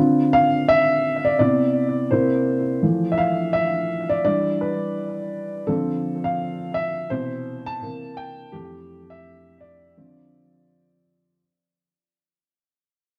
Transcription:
upright piano
Already playing: D3 C4 F4
0.33 F5
0.68 E5
1.25 D5
1.39 C3 B3 E4 D5
2.11 C3 A#3 E4 C5
2.83 E3 F3 A3
3.12 E5
3.18 F5
3.53 E5
4.09 D5
4.25 E3 G3 D4 D5
4.61 B4
5.67 D3 F3 C4 A4
6.24 F5
6.74 E5
7.10 B2 C3 E3 C5
7.66 A5
7.82 C3 E3 A#3
8.17 G5
8.52 F2 E3 A3 G4
9.10 E5
9.60 D5
9.97 D3 F3 C4

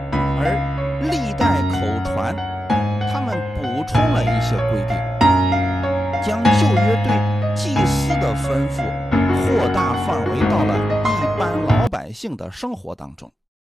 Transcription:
grand piano
Already playing: C#2 C#5 F5 G#5
0.13 C#2 B5
0.45 F5
0.78 C#5
1.09 F5
1.41 F#2 A#5
1.73 F#5
2.05 C#5
2.38 F#5
2.70 G#2 G#5
3.01 F#5
3.32 C5
3.64 F#5
3.95 A#1 G#5
4.27 F5
4.58 C#5
4.90 F5
5.21 F#2 A#5
5.52 F5
5.83 C#5
6.13 F5
6.45 G#2 G#5
6.77 F5
7.09 G#2 G#5
7.42 D#5
7.76 C#2 G#5
8.10 F5
8.44 C#5
8.78 F5
9.11 F#1 F#2
9.29 F#4
9.46 A#4
9.62 F#5
9.77 C#6
9.94 F#5
10.10 A#4
10.26 F#4
10.40 G#1 G#2
10.58 D#4
10.74 G#4
10.90 D#5
11.05 C6
11.22 D#5
11.37 G#4
11.53 D#4
11.70 A#1

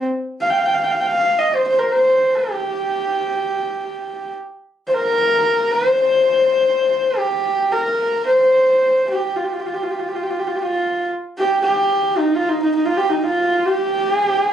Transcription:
horsehead fiddle
0.41 F5
0.50 G5
0.57 F5
0.65 G5
0.74 F5
0.84 G5
0.91 F5
0.99 G5
1.06 F5
1.38 D#5
1.54 C5
1.68 C5
1.78 A#4
1.92 C5
2.36 G4
4.87 C5
4.93 A#4
5.71 C5
7.17 G4
7.72 A#4
8.26 C5
9.10 G4
9.36 F4
9.44 G4
9.52 F4
9.59 G4
9.66 F4
9.74 G4
9.83 F4
9.91 G4
9.99 F4
10.08 G4
10.15 F4
10.22 G4
10.30 F4
10.39 G4
10.47 F4
10.55 G4
10.61 F4
11.38 G4
11.62 G4
12.18 D#4
12.35 F4
12.49 D#4
12.63 D#4
12.75 D#4
12.85 F4
12.97 G4
13.09 D#4
13.23 F4
13.65 G4
14.13 G#4
14.26 G4
14.40 G#4

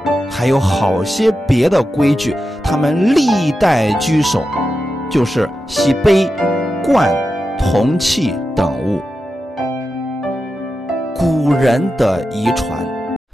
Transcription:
upright piano
0.05 G2 D5 A5
0.69 G3 A3 B3 B4 D5 G5
2.00 G#2 G#4 C5 D#5
2.31 F5
2.64 D#3 G#3 C4 C5 D#5 G5
3.28 C5 D#5 G#5
3.90 F#5 A5
3.94 D2 C5
4.23 B5
4.53 D3 F#3 C4 F#5 A5 C6
5.76 G2 F4 B4 D5
6.07 E5
6.38 F3 G3 B3 B4 D5 F5
7.00 B4 D5 G5
7.62 C3 E4 G4 C5
8.24 C4 D4 E4
8.58 D5 E5 A5
9.57 C3 C5 E5 G5
9.91 C4
10.23 G3 G4 D5
10.57 C4
10.89 E4 E5
11.19 C4 E5
11.51 C3 A4 C5 F5
11.83 C4
12.14 A3
12.44 C4 C5 F5 A5
12.77 A3
13.07 C4

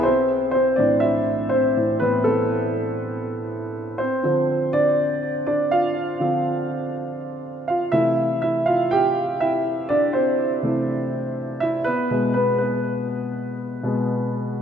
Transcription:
grand piano
0.03 C4 C5
0.51 C4 C5
0.76 A2 E3 C4 D4 D5
1.00 E4 E5
1.49 C5
1.53 C4
1.77 A2 E3 C4
2.00 A2 E3 B3 C4 B4
2.24 A3 A4
3.98 C4 C5
4.23 D3 F3 C4
4.73 D4 D5
5.47 D4 D5
5.71 F4 F5
6.20 D3 F3 C4
7.68 F4 F5
7.92 C3 E3 A3 E4 E5
8.42 E4 E5
8.66 F4 F5
8.91 G4 G5
9.40 E4 E5
9.89 D4 D5
10.13 C4 C5
10.62 C3 E3 A3
11.60 E4 E5
11.84 B3 B4
12.10 B2 G#3 B3
12.34 B3 B4
12.58 B3 B4
13.83 B2 G#3 B3

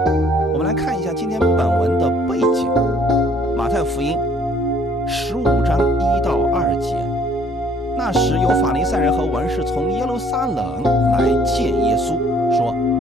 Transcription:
fm electric piano
0.06 D#2 D#3 D#4 G4 A#4 G5
1.41 F2 C4 F4 A4 F5
2.42 C4 F4 A4 C5
2.75 A#1 A#2 C#4 F4 G#4 F5
3.09 C#4 F4 G#4 F5
5.45 A#1 A#2 C#4 F4 G#4 F5
5.79 C#4 F4 G#4 F5
8.15 A#1 A#2 C#4 F#4 A#4 F#5
8.49 C#4 F#4 A#4 F#5
10.85 A#1 A#2 C4 F4 G#4 F5
11.18 C4 F4 G4 F5
11.26 G#4

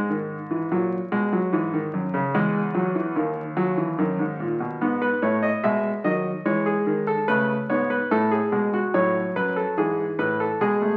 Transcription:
grand piano
Already playing: G#2
0.10 D#3
0.51 E3
0.71 A#2 F#3
1.12 B2 G#3
1.33 F#3
1.53 G#2 E3
1.73 D#3
1.94 F#2
2.14 C#3
2.34 E2 G#3
2.74 F#3
2.95 E3
3.16 D#2 D#3
3.57 F#3
3.77 E3
3.98 F#2 D#3
4.19 G#2
4.40 A#2
4.60 B2
4.81 G#2 B3
5.02 B4
5.22 A2 A3 C#5
5.43 D#5
5.64 B2 G#3 E5
6.04 D#3 F#3 D#5
6.45 E3 G#3 C#5
6.66 G#4
6.86 D#3
7.07 A4
7.28 C#3 A3 B4
7.70 G#2 B3 C#5
7.90 B4
8.11 A2 A3 A4
8.31 G#4
8.52 B2 G#3
8.74 F#4
8.94 A2 F#3 C#5
9.36 F#2 B4
9.56 A4
9.77 G#2 E3 G#4
10.19 A2 B4
10.40 A4
10.61 B2 G#3 G#4
10.82 A3

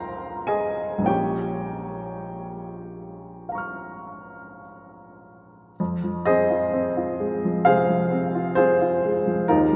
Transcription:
grand piano
Already playing: C#2 F3 C4 D#4 F4 A#4 C5 F5 G5 A#5 C6
0.47 G#4 D#5 G#5
0.98 A#1 F3 A#3
1.04 C#4 F4 G4 C#5 G5
3.49 F5 A#5
3.55 C#6 F6
5.80 F2
6.03 F3
6.25 C4 G#4 C5 D#5
6.50 F4
6.73 C4
6.97 F4
7.20 G#3
7.45 F3
7.65 C3 G#4 C5 F5
7.89 F3
8.12 C4
8.35 F4
8.55 C4 F4 G#4 C5
8.81 F4
9.05 G#3
9.27 F3
9.48 D#2 D#4 F4 A#4

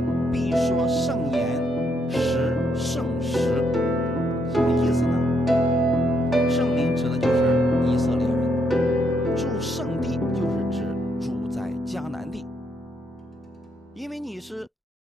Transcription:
felt piano
Already playing: E1 E2 E4 G#4
0.08 E3
0.52 B3 B4 E5
0.96 E3
1.33 B3 B4 D5
1.77 E3
2.14 E1 E2 A4 C5
2.56 E3
2.97 A3
3.34 E3 G4 B4
3.74 A3 E4 A4
4.16 E3
4.55 E1 E2 E4 G#4
5.02 E3
5.47 B3 B4 E5
5.93 E3
6.32 B3 B4 D5
6.78 E3
7.23 E1 E2 A4 C5
7.72 E3
8.21 A3
8.70 E3 G4 B4
9.25 A3 E4 A4
9.86 E3
9.98 E2
10.10 B2
10.22 G3
10.34 B3
10.42 E4

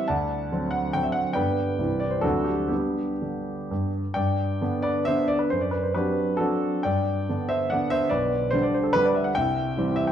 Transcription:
grand piano
0.08 D2 D5 F#5 A5
0.52 D3 F#3 C4
0.71 F#5
0.93 D3 F#3 C4 G5
1.03 E5
1.12 F#5
1.33 G2 D3 G3 B4 D5 G5
1.38 B3
1.79 C2 E3 G3 C4
2.00 D5
2.11 C5
2.21 D2 D3 F#3 C4 D4 F#4 A4
2.44 G4
2.55 F#4
2.68 G3 B3 D4 G4
3.22 D3
3.71 G2
4.14 G2 D5 G5
4.61 D3 B3 D4
4.82 B4 D5
5.05 D3 B3 D4 C5 E5
5.28 D5
5.39 B4
5.50 F#2 C5
5.61 D5
5.71 B4
5.83 C5
5.94 F#3 C4 D4 G4 B4
6.37 F#3 C4 D4 F#4 A4
6.83 G2 D5 G5
7.29 D3 B3 D4
7.49 C5 E5
7.70 D3 B3 D4 D5 F#5
7.90 C5 E5
8.10 B1 B4 D5
8.51 D3 G3 C5
8.55 D4
8.63 D5
8.74 C5
8.83 A4
8.93 D3 G3 D4 B4
9.05 D5
9.15 E5
9.24 F#5
9.35 C2 E5 G5
9.77 E3 G3 C4
9.96 E5
10.07 G5

